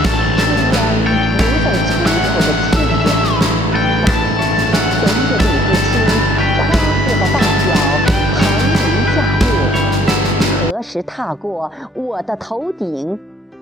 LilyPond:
<<
  \new Staff \with { instrumentName = "Lead electric guitar" } { \time 4/4 \key a \mixolydian \tempo 4 = 90 a''4 r8 g''4. fis''4 | e''4 r8 g''8 a''4 fis''4 | a''4. g''8 b''4 a''4 | g''2. r4 | }
  \new Staff \with { instrumentName = "Clean electric guitar" } { \time 4/4 \key a \mixolydian cis''8 a'8 b'8 cis''8 cis''4 e''4 | a'8 cis''4 b'4 cis''8 e''4 | e''8 a'8 b'8 cis''8 b'4 e''4 | b'8 cis''4 b'4 cis''8 e''4 | }
  \new Staff \with { instrumentName = "Clean electric guitar" } { \time 4/4 \key a \mixolydian a,8 a8 e'8 a'8 e'8 a8 cis'8 a8 | a,8 a8 e'8 a'8 e'8 a8 cis'8 a8 | g8 g8 e'8 b'8 e'8 g8 b8 g8 | g8 g8 e'8 b'8 e'8 g8 b8 g8 | }
  \new Staff \with { instrumentName = "Picked electric bass" } { \clef bass \time 4/4 \key a \mixolydian a,,1 | a,,1 | g,,1 | g,,1 | }
  \new DrumStaff \with { instrumentName = "Drums" } \drummode { \time 4/4 <bd sn>8 sn16 sn16 sn4 <bd sn>8 sn16 sn16 sn16 sn16 sn8 | <bd sn>8 sn16 sn16 sn4 <bd sn>8 sn16 sn16 sn16 sn16 sn8 | <bd sn>8 sn16 sn16 sn4 <bd sn>8 sn16 sn16 sn16 sn16 sn8 | <bd sn>8 sn16 sn16 sn4 <bd sn>8 sn16 sn16 sn16 sn16 sn8 | }
>>